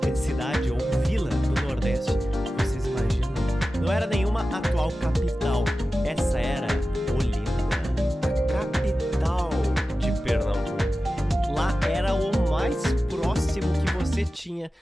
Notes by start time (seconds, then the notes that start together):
0.02 C2 C3 D#3 G3 A#3 C4 D#4 G4 A#4, kick, closed hi-hat, shaker
0.15 shaker
0.28 A#3 C4 D#4 G4, muted clean electric guitar stroke, open hi-hat, shaker
0.41 D#4, shaker
0.54 C2 C4 A#4, kick, clap, closed hi-hat, shaker
0.67 shaker
0.79 C5, muted clean electric guitar stroke, open hi-hat, shaker
0.92 C2 C4, shaker
1.05 kick, closed hi-hat, shaker
1.18 F4, shaker
1.30 C2 A#3 C4 D#4 G4, muted clean electric guitar stroke, open hi-hat, shaker
1.44 D#4, shaker
1.56 muted clean electric guitar stroke, kick, clap, closed hi-hat, shaker
1.69 G#1 C4, shaker
1.82 G3 C5, open hi-hat, shaker
1.95 shaker
2.07 G1 D3 F3 A#3 D4 F4 G4 A#4, kick, closed hi-hat, shaker
2.21 shaker
2.33 A#3 D4 F4 G4, muted clean electric guitar stroke, open hi-hat, shaker
2.46 F4, shaker
2.59 G1 D4 G4, kick, clap, closed hi-hat, shaker
2.72 shaker
2.84 G4, muted clean electric guitar stroke, open hi-hat, shaker
2.97 G1 D4, shaker
3.10 kick, closed hi-hat, shaker
3.23 F4, shaker
3.36 G1 A#3 D4 F4 A#4, muted clean electric guitar stroke, open hi-hat, shaker
3.49 D4, shaker
3.61 muted clean electric guitar stroke, kick, clap, closed hi-hat, shaker
3.74 F2 C4, shaker
3.87 A#3 D5, open hi-hat, shaker
4.00 shaker
4.12 A#1 G#3 A#3 D4 F4 G#4, kick, closed hi-hat, shaker
4.26 shaker
4.38 A#3 D4 F4 G#4, muted clean electric guitar stroke, open hi-hat, shaker
4.51 D4, shaker
4.64 A#1 C4 C5, kick, clap, closed hi-hat, shaker
4.77 shaker
4.90 muted clean electric guitar stroke, open hi-hat, shaker
5.02 A#1 C4, shaker
5.15 A#4, kick, closed hi-hat, shaker
5.28 D4, shaker
5.41 A#1 A#3 D4 F4 G#4, muted clean electric guitar stroke, open hi-hat, shaker
5.54 D4, shaker
5.67 muted clean electric guitar stroke, kick, clap, closed hi-hat, shaker
5.79 F#1 A#3, shaker
5.92 G#3 D5, open hi-hat, shaker
6.05 shaker
6.18 F1 D#3 C4 D#4 F4 G#4 C5, kick, closed hi-hat, shaker
6.31 shaker
6.43 C4 D#4 F4 G#4, muted clean electric guitar stroke, open hi-hat, shaker
6.56 D#4, shaker
6.69 F1 C4 G#4, kick, clap, closed hi-hat, shaker
6.82 shaker
6.95 G#4, muted clean electric guitar stroke, open hi-hat, shaker
7.07 F1 C4, shaker
7.20 kick, closed hi-hat, shaker
7.33 F4, shaker
7.46 F1 C4 D#4 F4 G#4, muted clean electric guitar stroke, open hi-hat, shaker
7.59 D#4, shaker
7.72 muted clean electric guitar stroke, kick, clap, closed hi-hat, shaker
7.84 B1 C4, shaker
7.97 G#3 D5, open hi-hat, shaker
8.10 shaker
8.23 C2 C3 G3 A#3 C4 D#4 G4 A#4 C5, kick, closed hi-hat, shaker
8.30 D5
8.36 C5, shaker
8.49 C4 D#4 G4 A#4, muted clean electric guitar stroke, open hi-hat, shaker
8.61 D#4, shaker
8.74 C2 C4 C5, kick, clap, closed hi-hat, shaker
8.87 shaker
9.00 A#4, muted clean electric guitar stroke, open hi-hat, shaker
9.13 C2 C4, shaker
9.25 kick, closed hi-hat, shaker
9.38 F4, shaker
9.51 C2 C4 D#4 G4 A#4, muted clean electric guitar stroke, open hi-hat, shaker
9.64 D#4, shaker
9.77 muted clean electric guitar stroke, kick, clap, closed hi-hat, shaker
9.90 G#1 C4, shaker
10.02 G3 D#5, open hi-hat, shaker
10.15 shaker
10.28 G1 D3 F3 D4 F4 G4 A#4 D5, kick, closed hi-hat, shaker
10.41 shaker
10.54 D4 F4 G4 A#4, muted clean electric guitar stroke, open hi-hat, shaker
10.67 F4, shaker
10.79 G1 D4 A#4, kick, clap, closed hi-hat, shaker
10.93 shaker
11.05 G5, muted clean electric guitar stroke, open hi-hat, shaker
11.18 G1 D4, shaker
11.31 F5, kick, closed hi-hat, shaker
11.44 F4, shaker
11.56 G1 D4 F4 G4 C5, muted clean electric guitar stroke, open hi-hat, shaker
11.69 D4, shaker
11.82 D5, muted clean electric guitar stroke, kick, clap, closed hi-hat, shaker
11.95 G1 C4, shaker
12.08 A#3 D5, open hi-hat, shaker
12.21 shaker
12.33 A#1 G#3 A#3 D4 F4 G#4 A#4 C5, kick, closed hi-hat, shaker
12.46 shaker
12.59 D4 F4 G#4 A#4 C5, muted clean electric guitar stroke, open hi-hat, shaker
12.72 D4, shaker
12.85 A#1 C4 G#4, kick, clap, closed hi-hat, shaker
12.98 shaker
13.10 G4, muted clean electric guitar stroke, open hi-hat, shaker
13.23 A#1 C4, shaker
13.36 D#2 D#3 G3 D4 D#4 G4 A#4 D5, kick, closed hi-hat, shaker
13.49 D#4, shaker
13.61 D#2 D4 D#4 G4 A#4, muted clean electric guitar stroke, open hi-hat, shaker
13.74 D4, shaker
13.87 muted clean electric guitar stroke, kick, clap, closed hi-hat, shaker
14.00 D#2 C4, shaker
14.13 A#3, open hi-hat, shaker
14.26 shaker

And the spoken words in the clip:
eh, cidade ou vila do Nordeste? Vocês imaginam? Não era nenhuma atual capital. Essa era Olinda, a capital de Pernambuco. Lá era o mais próximo que você tinha,